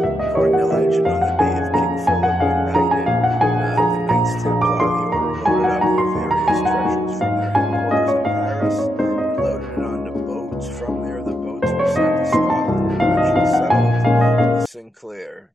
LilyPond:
\new Staff \with { instrumentName = "Grand piano" } { \time 3/4 \key des \major \tempo 4 = 173 << { fes''8 ees''8 des''8 ges''8 fes''4 | f''8 ges''8 aes''4 bes''4 | aes''8 ges''8 f''4 bes''8 aes''8 | f''8 ges''8 aes''4 bes''4 |
bes''4. d'''8 c'''4 | bes''4 aes''8 ges''8 bes''8 c'''8~ | c'''8 bes''8 aes''8 ges''8 r4 | f''4 aes''8 f''8 ees''8 des''8 |
f''4 ees''8 des''8 c''8 ees''8 | des''2.~ | des''2~ des''8 r8 | c''8 des''8 ees''4 c'''8 a''8~ |
a''4 f''8 ees''8 f''8 ges''8 | aes''4 f''8 ees''8 f''4 | } \\ { des,4 <fes bes g'>4 <fes bes g'>4 | f,4 <f des' aes'>4 <f des' aes'>4 | f,4 <f des' aes'>4 <f des' aes'>4 | bes,,4 <f d' aes'>4 <f d' aes'>4 |
bes,,4 <f d' aes'>4 <f d' aes'>4 | ees,4 <ges ees' ges'>4 <ges ees' ges'>4 | ees,4 <ges ees' ges'>4 <ges ees' ges'>4 | aes,4 <aes des' f'>4 <aes des' f'>4 |
aes,4 <aes c' ees'>4 <aes c' ees'>4 | des,4 <aes des' f'>4 <aes des' f'>4 | des,4 <aes des' f'>4 <aes des' f'>4 | <f,, f,>4 <f c' ees'>4 <f c' ees'>4 |
<c,, c,>4 <f c' ees'>4 <f c' ees'>4 | <bes,, bes,>4 <aes bes des'>4 <aes bes des'>4 | } >> }